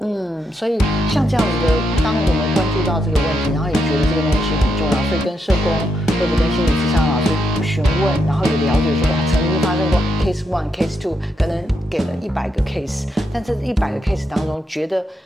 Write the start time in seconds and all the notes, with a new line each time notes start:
0.80 G#1 G#2 D#3 G#3, kick, ride
1.09 G#1 G#2 D#3, ride
1.38 A#1 A#2 F3 A#3, snare, ride
1.68 kick, snare, ride
1.96 D#2 D#3 A#3 D#4, kick, ride
2.27 kick, ride
2.56 G#1 G#2 D#3 G#3, snare, ride
2.85 G#1 G#2 D#3, ride
3.15 C#2 C#3 G#3 C#4, kick, ride
3.45 G#1 G#2 D#3, ride
3.73 D#2 D#3 A#3 D#4, snare, ride
4.03 kick, ride
4.32 G#1 G#2 D#3 G#3, kick, ride
4.61 kick, ride
4.92 C#2 C#3 G#3 C#4, snare, ride
5.21 muted picked electric bass stroke, muted distorted electric guitar stroke, muted overdriven electric guitar stroke, ride
5.50 G#1 G#2 D#3 G#3, kick, crash
5.78 G#1 G#2 D#3, ride
6.08 A#1 A#2 F3 A#3, snare, ride
6.37 kick, ride
6.67 D#2 D#3 A#3 D#4, kick, ride
6.97 kick, ride
7.25 G#1 G#2 D#3 G#3, snare, ride
7.55 G#1 G#2 D#3, ride
7.84 C#2 C#3 G#3 C#4, kick, ride
8.15 G#1 G#2 D#3, ride
8.31 snare
8.45 D#2 D#3 A#3 D#4, snare, ride
8.74 kick, snare, ride
9.03 D#2 D#3 A#3 D#4, kick, ride
9.33 kick, ride
9.63 snare, ride
9.92 G#1 G#2 D#3 G#3, kick, ride
10.22 G#1, kick, open hi-hat
10.52 G#1
10.80 G#1, snare, open hi-hat
11.11 G#1
11.40 G#1, kick, open hi-hat
11.69 G#1, kick
11.99 F2, snare, open hi-hat
12.29 C2
12.58 C#2, kick, open hi-hat
12.88 C#2
13.17 G#1, snare, open hi-hat
13.48 C#2
13.76 G#2, kick, open hi-hat
14.07 C#2, kick
14.36 C#2, snare, open hi-hat